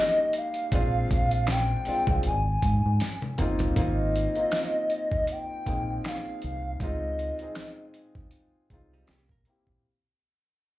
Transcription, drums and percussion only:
0.33 closed hi-hat
0.54 closed hi-hat
0.72 kick, closed hi-hat
1.11 kick, closed hi-hat
1.31 closed hi-hat
1.47 finger snap, snare, closed hi-hat
1.85 open hi-hat
2.07 kick
2.23 closed hi-hat
2.62 kick, closed hi-hat
3.00 snare, closed hi-hat
3.22 high tom
3.38 closed hi-hat, mid tom
3.59 closed hi-hat, floor tom
3.76 kick, closed hi-hat
4.16 closed hi-hat
4.35 closed hi-hat
4.52 finger snap, snare, closed hi-hat
4.90 closed hi-hat
5.12 kick
5.27 closed hi-hat
5.66 kick, closed hi-hat
6.04 finger snap, snare, closed hi-hat
6.42 closed hi-hat
6.80 kick, closed hi-hat
7.19 closed hi-hat
7.39 closed hi-hat
7.55 finger snap, snare, closed hi-hat
7.94 closed hi-hat
8.15 kick
8.31 closed hi-hat
8.70 kick, closed hi-hat
9.07 finger snap, snare, closed hi-hat
9.29 kick
9.45 closed hi-hat
9.67 kick

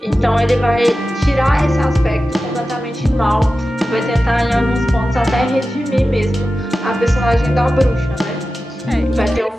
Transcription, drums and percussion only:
0.12 kick, shaker
0.37 shaker
0.49 closed hi-hat, shaker
0.85 snare, shaker
1.08 shaker
1.22 kick, closed hi-hat, shaker
1.45 kick, shaker
1.58 shaker
1.82 shaker
1.95 kick, closed hi-hat, shaker
2.32 snare, shaker
2.55 shaker
2.70 closed hi-hat, shaker
2.94 shaker
3.06 kick, shaker
3.30 shaker
3.42 kick, closed hi-hat, shaker
3.78 snare, shaker
4.01 shaker
4.15 kick, closed hi-hat, shaker
4.39 shaker
4.52 shaker
4.75 shaker
4.89 kick, closed hi-hat, shaker
5.24 snare, shaker
5.48 shaker
5.62 closed hi-hat, shaker
5.86 shaker
5.98 kick, shaker
6.22 shaker
6.34 closed hi-hat, shaker
6.70 snare, shaker
6.94 shaker
7.08 kick, closed hi-hat, shaker
7.31 kick, shaker
7.44 shaker
7.68 shaker
7.81 kick, closed hi-hat, shaker
8.17 snare, shaker
8.41 shaker
8.55 closed hi-hat, shaker
8.79 shaker
8.91 shaker
9.15 shaker
9.27 closed hi-hat, shaker

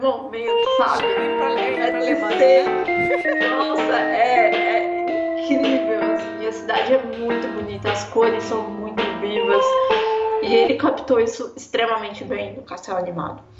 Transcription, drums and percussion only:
0.62 kick, open hi-hat
1.00 kick, ride
1.56 snare, open hi-hat
1.74 kick, open hi-hat
2.30 snare, closed hi-hat
2.67 open hi-hat
2.85 kick, open hi-hat
3.40 snare, closed hi-hat
3.59 snare
3.77 snare, open hi-hat
3.96 kick, open hi-hat
4.52 snare, closed hi-hat
5.07 kick, open hi-hat
5.63 snare, closed hi-hat
6.19 kick, open hi-hat
6.75 snare, closed hi-hat
7.13 open hi-hat
7.31 kick, open hi-hat
7.86 snare, closed hi-hat
8.24 open hi-hat
8.42 kick, open hi-hat
8.98 snare, closed hi-hat
9.53 kick, open hi-hat
9.90 snare, ride
10.46 open hi-hat
10.64 kick

